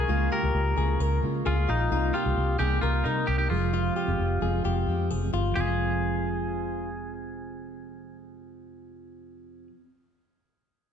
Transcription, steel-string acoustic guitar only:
0.08 C#3 G#3 A#3 F4
0.42 G#3 A#3 F4
0.76 C#3 G#3 A#3 F4
1.22 C#3 G#3 A#3 F4
1.56 G#3 A#3 F4
1.90 C3 G3 A#3 D#4
2.24 G3 A#3 D#4
2.58 C3 G3 A#3 D#4
3.04 C3 G3 A#3 D#4
3.38 G3 A#3 D#4
3.50 F2 C3 F3 G#3 C4 G4
4.06 F3 G#3 C4 G4
4.41 F3 G#3 C4 G4
4.86 F3 G#3 C4 G4
5.21 F3 G#3 C4 G4
5.51 F2
5.55 C3 F3
5.62 G#3 C4

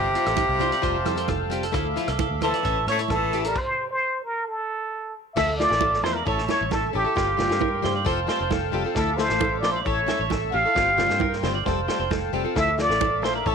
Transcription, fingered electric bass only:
Already playing: G1
0.26 A1
0.49 C2
0.83 F1
1.06 F2
1.29 F1
1.74 D2
2.08 C2
2.30 D2
2.65 A1
2.87 A2
3.10 A1
5.37 D2
5.70 A1
6.03 E2
6.27 A1
6.61 A1
6.95 A1
7.17 G1
7.51 G2
7.84 G2
8.06 F1
8.40 F1
8.73 F1
8.96 D2
9.30 A1
9.64 A#1
9.86 A1
10.19 A1
10.54 A1
10.76 G1
11.10 G2
11.43 G1
11.66 F1
11.99 F1
12.33 F1
12.56 D2
12.89 A1
13.22 A#1
13.46 A1

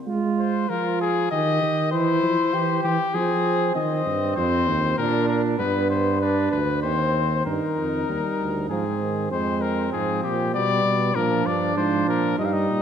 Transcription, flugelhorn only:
0.07 F4
0.70 F4
1.31 G4
1.93 E4
2.54 G4
3.15 C4
3.76 C4
4.98 D4
5.59 B3
6.22 D4
6.83 C4
7.46 D#4
8.71 C4
9.31 C4
10.55 B3
11.15 D4
12.38 D#4

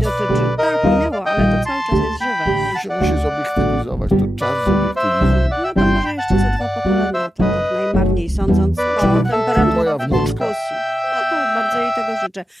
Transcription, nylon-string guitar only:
0.29 B2 D3 A3 B3 G4
0.83 D#3 G3 D#4 F4
1.37 D#3 G3 D#4 F4
1.91 D3 A3 D4 G4
2.46 D3 A3 D4 G4
3.01 D3 A3 D4 F#4
3.56 D3 A3 D4 F#4
4.11 D3 G3 B3 D4 G4
4.66 D3 G3 B3 D4 G4
5.20 C3 E3 G3 D4 E4
5.75 C3 E3 G3 D4 E4
6.30 G3 B3 F#4
6.85 G3 B3 F#4
7.39 B2 F#3 A3 D#4 F#4
7.93 B2 F#3 A3 D#4 F#4
8.48 B2 E3 G3 B3 E4
9.02 B2 E3 G3 B3 E4
9.56 D3 A3 D4 F#4
10.11 D3 A3 D4 F#4

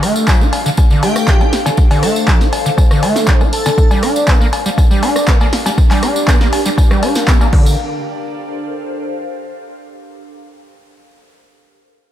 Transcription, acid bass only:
0.03 A3
0.28 F3
0.41 F4
0.66 D3
0.91 D3
1.03 A3
1.28 F3
1.41 F4
1.66 D3
1.91 D3
2.03 A3
2.28 F3
2.41 F4
2.66 D3
2.91 D3
3.03 A3
3.28 F3
3.41 F4
3.66 D3
3.91 G3
4.03 D4
4.28 A#3
4.41 A#3
4.66 G3
4.91 G3
5.03 D4
5.28 A#3
5.41 A#3
5.66 G3
5.91 G3
6.03 D4
6.28 A#3
6.41 A#3
6.66 G3
6.91 G3
7.03 D4
7.28 A#3
7.41 A#3
7.53 D3

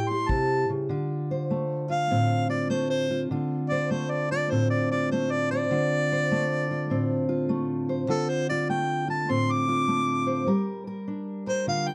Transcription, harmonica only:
Already playing: G5
0.10 C6
0.30 A5
1.91 F5
2.50 D5
2.70 C5
2.90 C5
3.69 D5
3.91 C5
4.10 D5
4.31 D5
4.51 C5
4.70 D5
4.92 D5
5.12 C5
5.31 D5
5.51 D5
8.10 A4
8.29 C5
8.50 D5
8.70 G5
9.10 A5
9.31 C6
9.52 D6
11.49 C5
11.69 F5
11.88 G5

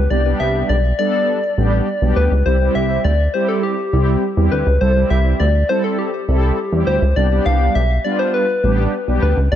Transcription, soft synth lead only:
0.10 D5
0.40 E5
0.69 D5
0.99 D5
2.16 B4
2.46 C5
2.75 E5
3.04 D5
3.34 C5
3.49 A4
3.63 G4
4.52 B4
4.81 C5
5.10 E5
5.40 D5
5.69 C5
5.84 A4
5.99 G4
6.87 C5
7.16 D5
7.46 F5
7.75 E5
8.04 D5
8.19 C5
8.34 B4
9.22 B4
9.52 D5

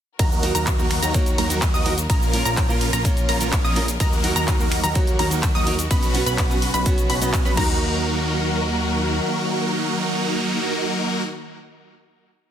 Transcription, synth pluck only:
0.19 A#5
0.55 A#5
1.03 A#5
1.38 A#5
1.74 D#6
2.10 A#5
2.45 A#5
2.93 A#5
3.29 A#5
3.65 D#6
4.00 A#5
4.36 A#5
4.84 A#5
5.19 A#5
5.55 D#6
5.91 B5
6.26 B5
6.74 B5
7.10 B5
7.45 B5
7.57 A#5

